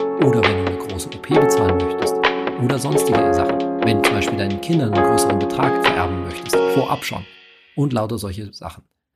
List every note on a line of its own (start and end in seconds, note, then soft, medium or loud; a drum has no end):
0.00 0.20 F#1 loud
0.00 0.19 F#3 loud
0.00 0.21 C#4 medium
0.00 0.24 A4 loud
0.19 0.43 F#1 loud
0.19 0.88 F#3 medium
0.19 0.89 C#4 medium
0.19 kick loud
0.24 0.91 A4 medium
0.44 snare loud
0.44 clap medium
0.44 closed hi-hat medium
0.67 1.22 F#1 loud
0.67 kick loud
0.67 closed hi-hat medium
0.90 closed hi-hat medium
1.12 closed hi-hat medium
1.31 1.84 F#3 loud
1.31 1.85 C#4 loud
1.31 closed hi-hat medium
1.36 1.87 A4 loud
1.57 closed hi-hat medium
1.69 2.01 F#2 loud
1.69 kick medium
1.80 closed hi-hat medium
1.99 2.38 F#1 loud
1.99 2.69 F#3 medium
1.99 2.70 C#4 medium
1.99 kick loud
1.99 closed hi-hat medium
2.04 2.71 A4 medium
2.24 snare loud
2.24 clap medium
2.24 closed hi-hat medium
2.37 2.47 C#2 loud
2.47 2.69 F#1 loud
2.47 kick loud
2.70 3.13 F#1 loud
2.70 kick loud
2.70 closed hi-hat soft
2.77 closed hi-hat medium
2.85 closed hi-hat medium
2.90 3.09 F#3 medium
2.90 3.10 C#4 medium
2.90 closed hi-hat medium
2.90 open hi-hat medium
2.95 3.11 A4 medium
3.00 closed hi-hat medium
3.07 closed hi-hat medium
3.12 3.48 C#2 loud
3.12 3.39 F3 loud
3.12 3.40 C#4 medium
3.12 kick loud
3.12 closed hi-hat medium
3.17 3.42 G#4 loud
3.47 3.81 C#2 loud
3.47 3.74 F3 medium
3.47 3.75 C#4 medium
3.47 kick medium
3.52 3.76 G#4 medium
3.60 closed hi-hat medium
3.81 4.26 C#2 loud
3.81 4.50 F3 medium
3.81 4.51 C#4 medium
3.81 kick loud
3.86 4.52 G#4 medium
4.05 snare loud
4.05 clap medium
4.05 closed hi-hat medium
4.27 4.74 C#2 loud
4.27 kick loud
4.27 closed hi-hat medium
4.50 closed hi-hat medium
4.73 5.03 C#3 loud
4.73 closed hi-hat medium
4.93 5.45 F3 loud
4.93 5.47 C#4 medium
4.93 closed hi-hat medium
4.97 5.28 C#2 loud
4.97 5.48 G#4 loud
5.18 closed hi-hat medium
5.30 5.62 C#2 loud
5.30 kick medium
5.41 closed hi-hat medium
5.61 5.85 C#2 loud
5.61 6.30 F3 medium
5.61 6.31 C#4 medium
5.61 kick loud
5.61 open hi-hat medium
5.66 6.32 G#4 medium
5.85 snare loud
5.85 clap medium
5.85 closed hi-hat medium
6.31 closed hi-hat soft
6.38 closed hi-hat medium
6.46 closed hi-hat medium
6.53 6.95 F#1 loud
6.53 6.74 F#3 medium
6.53 6.74 C#4 medium
6.53 6.74 A#4 loud
6.53 kick loud
6.53 crash medium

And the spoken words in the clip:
Oder wenn du eine große OP bezahlen möchtest. Oder sonstige Sachen. Wenn du zum Beispiel deinen Kindern einen größeren Betrag vererben möchtest. Vorab schon. Und lauter solche Sachen.